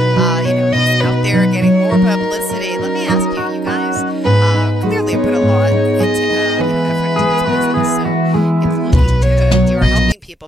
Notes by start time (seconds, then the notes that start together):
Already playing: B2 F#3 B3 D#4 B4
0.16 F#3 D#4
0.45 B3 C#5
0.73 B2 F#3 D#5
1.01 B3 D#4 B4
1.32 F#3 D#4 B4
1.59 F#3 C#5
1.90 F#3 A#4
2.20 D#4
2.49 C#4 A#4
2.79 C#4 D#4
3.08 F#3 C#4 D#4
3.37 D#4 F#4
3.66 C#4 F#4 A#4
3.96 C#4 D#4
4.25 G#2 B3 G#4 B4
4.54 D#4
4.83 G#3 F#4
4.98 G#4
5.12 B3 D#4 C#5
5.42 G#2 B3
5.71 D#4
6.00 G#3 G#4 D#5
6.30 B3 D#4
6.59 E3 B3 G#4 B4
6.88 E4
7.16 G#3 G#4
7.46 B3 E4 F#4
7.74 E3 B3 G#4
8.05 E4 F#4
8.34 G#3 E4 G#4
8.63 B3 E4
8.93 B1 B2 F#3 B4, kick, shaker
9.08 shaker
9.22 F#3 B3 C#5, shaker
9.37 shaker
9.51 F#3 B3, snare, shaker
9.67 shaker
9.81 A#1 F#3 B4 D#5
9.96 shaker